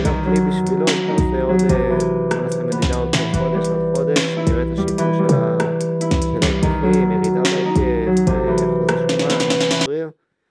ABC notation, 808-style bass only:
X:1
M:4/4
L:1/16
Q:1/4=146
K:Bphr
V:1 name="808-style bass" clef=bass
B,,,4- B,,, F,, B,,, z4 B,,,4- B,,, | A,,,8- A,,,3 C,,3 A,,2 | E,,,4 B,,,3 z4 B,,,3 E,, B,,, | z3 C,4- C, z3 C,,2 G, C,,2 |
B,,,4- B,,, F,, B,,, z4 B,,,4- B,,, | A,,,12 z4 |]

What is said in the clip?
גם כלי בשבילו, שאתה עושה עוד, אה, בוא נעשה מדידה עוד כל חודש, עוד חודש, נראה את השיפור של, ה... של ההיקפים, ירידה בהיקף, אה, אחוזי שומן, מסת שריר,